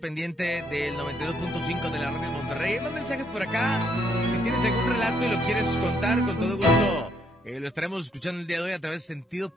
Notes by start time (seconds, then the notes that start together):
0.43 E1 E2 E3 E4 G4 B4 E5
0.84 B5
1.23 A5
1.48 G5
1.97 G#4 D5 G#5
2.49 E5
3.46 A1 A2 E3 E4 A4 C5 A5
3.73 G4
3.84 E6
3.96 A#1 A#2 F#3 C#4 F#4 C#5
4.23 C#6
4.47 B1 B2 F#3 D#4 F#4 B4 B5
5.01 E1 E2 E3 E4 G4 B4 G5
5.56 E3
5.96 B3
6.38 A3
6.63 E1 E2 E3 E4 G4 B4 E5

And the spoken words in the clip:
pendiente del 92.5 de la radio del Monterrey. Hay más mensajes por acá. Si tienes algún relato y lo quieres contar, con todo gusto eh, lo estaremos escuchando el día de hoy a través de Sentido